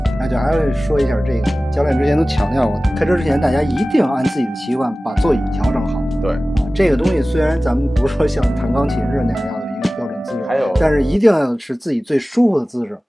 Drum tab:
HH |xxxxxx|xxxxxx|xxxxxx|xxxxxx|
SD |---o--|---o--|---o--|---o--|
BD |o----o|o----o|o-o--o|o----o|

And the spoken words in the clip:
哎，对，还要说一下，这个教练之前都强调过，开车之前大家一定按自己的习惯把座椅调整好。对啊，这个东西虽然咱们不是说像弹钢琴似的那样要有一个标准姿势，还有但是一定要是自己最舒服的姿势。